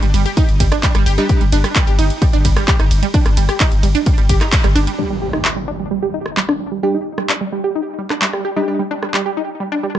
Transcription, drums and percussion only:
0.03 closed hi-hat
0.14 open hi-hat, ride
0.26 closed hi-hat
0.37 kick, closed hi-hat, ride
0.49 closed hi-hat
0.60 kick, open hi-hat, ride
0.72 cross-stick, closed hi-hat
0.83 kick, clap, closed hi-hat, ride
0.95 cross-stick, closed hi-hat
1.06 open hi-hat, ride
1.18 closed hi-hat
1.29 kick, closed hi-hat, ride
1.41 closed hi-hat
1.52 open hi-hat, ride
1.64 cross-stick, closed hi-hat
1.76 kick, clap, closed hi-hat, ride
1.87 closed hi-hat
1.99 open hi-hat, ride
2.10 closed hi-hat
2.22 kick, closed hi-hat, ride
2.33 closed hi-hat
2.45 kick, open hi-hat, ride
2.57 cross-stick, closed hi-hat
2.68 kick, clap, closed hi-hat, ride
2.80 cross-stick, closed hi-hat
2.91 open hi-hat, ride
3.03 closed hi-hat
3.14 kick, closed hi-hat, ride
3.26 cross-stick, closed hi-hat
3.37 open hi-hat, ride
3.49 cross-stick, closed hi-hat
3.60 kick, clap, closed hi-hat, ride
3.72 closed hi-hat
3.83 open hi-hat, ride
3.95 closed hi-hat
4.06 kick, closed hi-hat, ride
4.18 closed hi-hat
4.29 kick, open hi-hat, ride
4.41 cross-stick, clap, closed hi-hat
4.52 kick, clap, closed hi-hat, ride
4.64 cross-stick, closed hi-hat
4.76 open hi-hat, ride
4.87 closed hi-hat
5.33 cross-stick
5.45 clap
6.26 cross-stick
6.37 clap
6.49 cross-stick
7.18 cross-stick
7.29 clap
8.10 cross-stick, clap
8.22 clap
8.33 cross-stick
9.03 cross-stick
9.14 clap
9.95 cross-stick

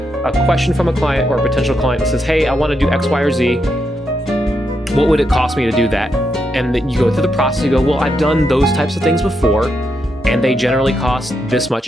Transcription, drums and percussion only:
0.13 closed hi-hat
0.34 kick, cross-stick, closed hi-hat
0.54 closed hi-hat
0.74 closed hi-hat
0.95 cross-stick, closed hi-hat
1.16 kick, closed hi-hat
1.37 closed hi-hat
1.58 cross-stick, closed hi-hat
1.78 kick, closed hi-hat
1.98 kick, closed hi-hat
2.19 closed hi-hat
2.39 cross-stick, closed hi-hat
2.60 kick, closed hi-hat
2.80 kick, closed hi-hat
3.01 cross-stick, closed hi-hat
3.22 closed hi-hat
3.43 closed hi-hat
3.63 kick, cross-stick, closed hi-hat
3.85 closed hi-hat
4.06 closed hi-hat
4.26 cross-stick, closed hi-hat
4.47 kick, closed hi-hat
4.68 closed hi-hat
4.87 cross-stick, closed hi-hat
5.08 kick, closed hi-hat
5.29 kick, closed hi-hat
5.50 closed hi-hat
5.70 cross-stick, closed hi-hat
5.91 kick, closed hi-hat
6.12 kick, closed hi-hat
6.33 cross-stick, closed hi-hat
6.54 closed hi-hat
6.74 kick, closed hi-hat
6.95 kick, cross-stick, closed hi-hat
7.16 closed hi-hat
7.36 closed hi-hat
7.56 kick, cross-stick, closed hi-hat
7.77 kick, closed hi-hat
7.98 closed hi-hat
8.18 cross-stick, closed hi-hat
8.39 kick, closed hi-hat
8.60 kick, closed hi-hat
8.80 closed hi-hat
9.01 cross-stick, closed hi-hat
9.21 kick, closed hi-hat
9.42 kick, closed hi-hat
9.62 cross-stick, closed hi-hat
9.82 closed hi-hat
10.04 kick, closed hi-hat
10.25 kick, cross-stick, closed hi-hat
10.45 closed hi-hat
10.66 closed hi-hat
10.86 kick, cross-stick, closed hi-hat
11.07 kick, closed hi-hat
11.28 closed hi-hat
11.49 cross-stick, closed hi-hat

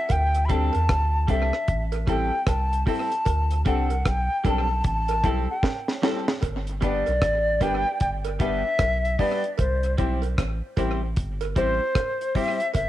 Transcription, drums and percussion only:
0.09 kick, closed hi-hat, cowbell
0.34 closed hi-hat
0.49 kick, closed hi-hat
0.73 closed hi-hat, cowbell
0.89 kick, cross-stick, closed hi-hat
1.28 kick, closed hi-hat
1.53 cross-stick
1.68 kick, closed hi-hat
1.92 closed hi-hat, cowbell
2.07 kick, closed hi-hat
2.47 kick, cross-stick, closed hi-hat, cowbell
2.73 closed hi-hat
2.87 kick, open hi-hat
3.12 closed hi-hat
3.25 kick, closed hi-hat, cowbell
3.51 closed hi-hat
3.66 kick, closed hi-hat
3.90 closed hi-hat, cowbell
4.06 kick, cross-stick, closed hi-hat
4.45 kick, closed hi-hat, cowbell
4.84 kick, closed hi-hat
5.08 closed hi-hat, cowbell
5.24 kick, closed hi-hat
5.63 kick, snare, cowbell
5.88 snare
6.03 snare
6.28 snare
6.42 kick, closed hi-hat, cowbell
6.67 closed hi-hat
6.82 kick, closed hi-hat
7.06 closed hi-hat, cowbell
7.22 kick, cross-stick, closed hi-hat
7.61 kick, closed hi-hat, cowbell
8.00 kick, closed hi-hat
8.25 closed hi-hat, cowbell
8.40 kick, closed hi-hat
8.79 kick, cross-stick, closed hi-hat, cowbell
9.05 closed hi-hat
9.19 kick, open hi-hat
9.44 closed hi-hat
9.58 kick, closed hi-hat, cowbell
9.83 closed hi-hat
9.98 kick, closed hi-hat
10.22 closed hi-hat, cowbell
10.38 kick, cross-stick, closed hi-hat
10.77 kick, closed hi-hat, cowbell
11.16 kick, closed hi-hat
11.41 closed hi-hat, cowbell
11.56 kick, closed hi-hat
11.95 kick, cross-stick, closed hi-hat, cowbell
12.21 closed hi-hat
12.35 kick, open hi-hat
12.60 closed hi-hat
12.74 kick, closed hi-hat, cowbell

